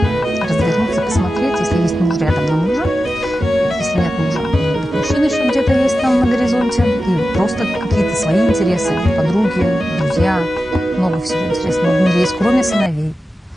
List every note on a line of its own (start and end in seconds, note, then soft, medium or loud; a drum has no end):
0.02 0.24 B2 medium
0.02 0.23 D#3 medium
0.02 0.24 A3 loud
0.02 0.23 B3 medium
0.02 0.24 F#4 medium
0.02 0.24 B4 medium
0.02 0.24 B4 loud
0.02 bodhran medium
0.13 bodhran soft
0.22 0.33 D#3 medium
0.22 0.33 A3 medium
0.22 0.33 B3 medium
0.22 0.32 F#4 medium
0.22 0.41 D#5 medium
0.22 0.46 D#5 medium
0.22 bodhran medium
0.33 0.50 A3 soft
0.33 0.51 B3 soft
0.33 0.48 F#4 medium
0.41 0.60 C#5 medium
0.41 0.62 C#5 loud
0.41 bodhran medium
0.50 0.60 A3 soft
0.50 0.60 B3 soft
0.50 0.59 F#4 soft
0.59 0.80 B2 medium
0.59 0.78 D#3 medium
0.59 0.79 A3 medium
0.59 0.78 B3 medium
0.59 0.79 F#4 medium
0.59 0.89 B4 medium
0.59 0.95 B4 loud
0.59 bodhran medium
0.79 0.88 D#3 medium
0.79 0.89 A3 medium
0.79 0.88 B3 medium
0.79 0.87 F#4 medium
0.79 bodhran soft
0.88 1.06 A3 medium
0.88 1.07 B3 soft
0.88 1.05 F#4 medium
0.88 0.97 C#5 medium
0.93 1.04 C#5 medium
0.98 1.16 B4 medium
0.98 bodhran medium
1.02 1.15 F#4 medium
1.02 1.12 B4 medium
1.07 1.14 A3 soft
1.07 1.13 B3 soft
1.07 1.21 A4 medium
1.14 1.33 E3 medium
1.14 1.34 G#3 medium
1.14 1.35 B3 medium
1.14 1.35 E4 medium
1.14 1.88 G#4 medium
1.14 bodhran medium
1.19 1.94 G#4 medium
1.26 bodhran soft
1.35 1.44 E3 medium
1.35 1.44 G#3 medium
1.35 1.44 B3 medium
1.35 1.43 E4 medium
1.35 bodhran medium
1.44 1.62 G#3 soft
1.44 1.61 B3 soft
1.44 1.60 E4 soft
1.54 bodhran medium
1.62 1.70 G#3 soft
1.62 1.71 B3 medium
1.62 1.70 E4 medium
1.70 1.91 E3 loud
1.70 1.91 G#3 medium
1.70 1.92 B3 medium
1.70 1.92 E4 medium
1.70 bodhran medium
1.92 2.01 E3 medium
1.92 2.01 G#3 medium
1.92 2.00 B3 medium
1.92 1.99 E4 medium
1.92 bodhran soft
2.01 2.20 G#3 soft
2.01 2.19 B3 soft
2.01 2.17 E4 medium
2.11 bodhran medium
2.18 2.27 G#3 soft
2.18 2.25 B3 soft
2.18 2.28 E4 soft
2.27 2.48 B3 medium
2.27 2.48 D#4 medium
2.27 2.48 F#4 medium
2.27 2.48 B4 medium
2.27 2.51 B4 loud
2.27 bodhran medium
2.46 2.67 F#4 soft
2.46 2.66 A#4 medium
2.46 2.67 A#4 medium
2.46 2.67 B4 medium
2.51 2.67 D#4 soft
2.66 2.85 B3 soft
2.66 2.85 D#4 medium
2.66 2.85 F#4 medium
2.66 2.85 B4 medium
2.66 2.84 B4 medium
2.84 3.03 B3 medium
2.84 3.03 D#4 medium
2.84 3.04 F#4 medium
2.84 3.05 B4 medium
2.84 3.06 C#5 medium
2.84 bodhran medium
3.04 3.22 B3 medium
3.04 3.23 D#4 medium
3.04 3.23 F#4 medium
3.04 3.22 B4 medium
3.04 3.23 D#5 medium
3.04 3.24 D#5 loud
3.04 bodhran soft
3.23 3.40 D#4 soft
3.23 3.41 F#4 soft
3.23 3.41 B4 medium
3.23 3.40 B4 loud
3.23 3.41 B4 soft
3.23 bodhran medium
3.34 bodhran soft
3.40 3.61 F#3 medium
3.40 3.61 A#3 medium
3.40 3.61 C#4 medium
3.40 3.59 F#4 medium
3.40 3.71 C#5 medium
3.40 3.72 C#5 loud
3.40 bodhran medium
3.60 3.78 A#3 soft
3.60 3.78 C#4 soft
3.60 3.79 F#4 medium
3.70 3.81 E5 medium
3.70 3.79 E5 medium
3.78 3.97 F#3 medium
3.78 3.97 A#3 medium
3.78 3.97 C#4 medium
3.78 3.96 F#4 medium
3.78 3.98 D#5 medium
3.78 3.96 D#5 loud
3.97 4.16 F#3 medium
3.97 4.17 A#3 medium
3.97 4.18 C#4 medium
3.97 4.18 F#4 medium
3.97 4.37 C#5 loud
3.97 4.37 C#5 medium
3.97 bodhran medium
4.17 4.35 F#3 medium
4.17 4.36 A#3 medium
4.17 4.35 C#4 medium
4.17 4.34 F#4 medium
4.17 bodhran soft
4.35 4.52 A#3 soft
4.35 4.51 C#4 soft
4.35 4.53 F#4 medium
4.35 4.56 A#4 loud
4.35 4.55 A#4 medium
4.35 bodhran medium
4.45 bodhran medium
4.53 4.73 C#4 medium
4.53 4.73 D#4 medium
4.53 4.73 G#4 medium
4.53 4.75 B4 loud
4.53 4.75 B4 medium
4.53 4.72 C#5 medium
4.53 bodhran medium
4.73 4.91 D#4 soft
4.73 4.91 G#4 medium
4.73 4.92 A#4 medium
4.73 4.93 A#4 medium
4.73 4.91 C#5 medium
4.91 5.08 C#4 medium
4.91 5.08 D#4 medium
4.91 5.07 G#4 medium
4.91 5.05 B4 loud
4.91 5.10 B4 medium
4.91 5.06 C#5 medium
5.03 5.12 D#5 medium
5.08 5.28 C#4 medium
5.08 5.29 D#4 medium
5.08 5.29 G#4 medium
5.08 5.29 C#5 medium
5.08 5.35 C#5 loud
5.08 bodhran medium
5.12 5.32 C#5 medium
5.29 5.48 C#4 medium
5.29 5.48 D#4 medium
5.29 5.48 G#4 medium
5.29 5.47 C#5 medium
5.29 5.47 D#5 medium
5.33 5.51 D#5 loud
5.49 5.67 D#4 soft
5.49 5.67 G#4 soft
5.49 5.70 B4 loud
5.49 5.67 B4 medium
5.49 5.66 C#5 medium
5.49 bodhran medium
5.59 bodhran medium
5.67 5.87 F#3 medium
5.67 5.87 A#3 medium
5.67 5.88 C#4 medium
5.67 5.87 F#4 medium
5.67 5.97 C#5 medium
5.67 6.01 C#5 loud
5.67 bodhran medium
5.88 6.05 A#3 soft
5.88 6.06 C#4 soft
5.88 6.05 F#4 medium
5.96 6.05 D#5 medium
5.96 6.07 D#5 medium
6.06 6.23 F#3 medium
6.06 6.23 A#3 medium
6.06 6.22 C#4 medium
6.06 6.22 F#4 medium
6.06 6.23 C#5 loud
6.06 6.22 C#5 medium
6.23 6.42 F#3 medium
6.23 6.42 A#3 medium
6.23 6.43 C#4 medium
6.23 6.43 F#4 medium
6.23 6.63 C#5 medium
6.23 6.59 C#5 medium
6.23 bodhran medium
6.43 6.61 F#3 medium
6.43 6.61 A#3 medium
6.43 6.61 C#4 medium
6.43 6.60 F#4 medium
6.43 bodhran soft
6.61 6.79 A#3 soft
6.61 6.79 C#4 soft
6.61 6.79 F#4 soft
6.61 6.79 A#4 medium
6.61 6.80 A#4 medium
6.61 bodhran medium
6.69 bodhran medium
6.79 7.00 F#3 medium
6.79 7.00 A#3 medium
6.79 6.99 C#4 medium
6.79 6.98 F#4 medium
6.79 7.01 B4 medium
6.79 6.99 B4 loud
6.79 bodhran medium
7.00 7.16 A#3 soft
7.00 7.18 C#4 soft
7.00 7.18 F#4 medium
7.00 7.19 A#4 medium
7.17 7.35 F#3 medium
7.17 7.35 A#3 medium
7.17 7.35 C#4 medium
7.17 7.34 F#4 medium
7.17 7.36 B4 medium
7.17 7.37 B4 medium
7.35 7.55 F#3 medium
7.35 7.55 A#3 medium
7.35 7.56 C#4 medium
7.35 7.56 F#4 medium
7.35 7.54 C#5 medium
7.35 7.57 C#5 medium
7.35 bodhran medium
7.55 7.74 F#3 medium
7.55 7.74 A#3 medium
7.55 7.74 C#4 medium
7.55 7.73 F#4 medium
7.55 7.76 D#5 loud
7.55 bodhran soft
7.59 7.76 D#5 medium
7.74 7.91 A#3 soft
7.74 7.91 C#4 soft
7.74 7.92 F#4 soft
7.74 7.91 A#4 medium
7.74 bodhran soft
7.78 7.95 A#4 medium
7.82 bodhran medium
7.91 8.12 E3 medium
7.91 8.12 G#3 medium
7.91 8.11 B3 medium
7.91 8.11 E4 medium
7.91 8.24 B4 loud
7.91 bodhran medium
7.96 8.21 B4 medium
8.12 8.29 G#3 soft
8.12 8.29 B3 medium
8.12 8.30 E4 medium
8.23 8.32 D#5 medium
8.23 8.31 D#5 medium
8.29 8.46 E3 medium
8.29 8.46 G#3 medium
8.29 8.45 B3 medium
8.29 8.45 E4 medium
8.29 8.51 C#5 loud
8.29 8.50 C#5 medium
8.46 8.66 E3 medium
8.46 8.67 G#3 medium
8.46 8.67 B3 medium
8.46 8.68 E4 medium
8.46 8.63 B4 medium
8.46 bodhran medium
8.52 8.63 B4 medium
8.62 8.77 C#5 medium
8.68 8.86 E3 medium
8.68 8.86 G#3 medium
8.68 8.85 B3 medium
8.68 8.84 E4 medium
8.68 bodhran soft
8.76 8.85 B4 loud
8.76 8.89 B4 medium
8.85 9.03 G#3 soft
8.85 9.03 B3 soft
8.85 9.04 E4 medium
8.85 9.07 G#4 medium
8.85 bodhran medium
8.90 9.05 G#4 medium
8.97 bodhran medium
9.02 9.24 F#3 medium
9.02 9.24 A#3 medium
9.02 9.23 C#4 medium
9.02 9.22 F#4 medium
9.02 9.27 C#5 loud
9.02 bodhran medium
9.08 9.25 C#5 medium
9.23 9.40 A#3 soft
9.23 9.40 C#4 soft
9.23 9.41 F#4 medium
9.23 9.46 A#4 medium
9.29 9.44 A#4 medium
9.40 9.58 F#3 medium
9.40 9.58 A#3 medium
9.40 9.58 C#4 medium
9.40 9.57 F#4 medium
9.40 9.62 B4 medium
9.45 9.63 B4 medium
9.59 9.77 F#3 medium
9.59 9.78 A#3 medium
9.59 9.79 C#4 medium
9.59 9.79 F#4 medium
9.59 9.82 C#5 medium
9.59 bodhran medium
9.63 9.99 C#5 medium
9.78 9.98 F#3 medium
9.78 9.98 A#3 medium
9.78 9.97 C#4 medium
9.78 9.96 F#4 medium
9.78 10.00 D#5 medium
9.83 bodhran soft
9.97 10.15 A#3 soft
9.97 10.16 C#4 soft
9.97 10.15 F#4 soft
9.97 10.17 C#5 loud
9.97 10.17 C#5 medium
9.97 bodhran medium
10.10 bodhran medium
10.15 10.36 B3 medium
10.15 10.37 D#4 medium
10.15 10.37 F#4 medium
10.15 10.36 B4 medium
10.15 11.09 B4 loud
10.19 11.09 B4 medium
10.19 bodhran medium
10.37 10.55 D#4 soft
10.37 10.56 F#4 soft
10.37 10.55 B4 medium
10.56 10.72 B3 medium
10.56 10.71 D#4 medium
10.56 10.71 F#4 medium
10.56 10.71 B4 medium
10.56 bodhran medium
10.72 10.91 B3 medium
10.72 10.92 D#4 medium
10.72 10.92 F#4 medium
10.72 10.93 B4 medium
10.72 bodhran medium
10.92 11.11 B3 medium
10.92 11.12 D#4 medium
10.92 11.10 F#4 medium
10.92 11.09 B4 medium
11.10 11.28 D#4 soft
11.10 11.28 F#4 soft
11.10 11.29 B4 medium
11.10 bodhran medium
11.29 11.50 B3 medium
11.29 11.50 D#4 medium
11.29 11.50 F#4 medium
11.29 11.52 B4 loud
11.29 11.49 B4 medium
11.49 11.67 D#4 soft
11.49 11.68 F#4 soft
11.49 11.66 A#4 medium
11.49 11.70 A#4 medium
11.49 11.68 B4 medium
11.67 11.86 B3 medium
11.67 11.86 D#4 medium
11.67 11.85 F#4 medium
11.67 11.84 B4 medium
11.67 11.86 B4 loud
11.67 11.85 B4 medium
11.84 12.04 B3 medium
11.84 12.04 D#4 medium
11.84 12.05 F#4 medium
11.84 12.05 B4 medium
11.84 12.08 C#5 loud
11.84 12.25 C#5 medium
12.05 12.24 B3 medium
12.05 12.24 D#4 medium
12.05 12.24 F#4 medium
12.05 12.23 B4 medium
12.05 12.25 D#5 loud
12.24 12.41 D#4 soft
12.24 12.42 F#4 soft
12.24 12.42 B4 soft
12.24 12.39 B4 loud
12.24 12.41 B4 medium
12.40 12.62 F#3 medium
12.40 12.61 A#3 medium
12.40 12.61 C#4 medium
12.40 12.59 F#4 medium
12.40 12.68 C#5 loud
12.40 12.69 C#5 medium
12.60 12.78 A#3 soft
12.60 12.79 C#4 soft
12.60 12.79 F#4 medium
12.70 12.82 E5 medium
12.70 12.80 E5 medium
12.79 12.86 F#3 medium
12.79 12.86 A#3 medium
12.79 12.86 C#4 medium
12.79 12.86 F#4 medium
12.79 12.86 D#5 loud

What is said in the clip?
развернуться и посмотреть, если есть муж рядом на мужа, если нет мужа, может быть, мужчина еще где-то есть там на горизонте, и просто какие-то свои интересы, подруги, друзья, много всего интересного в мире есть, кроме сыновей.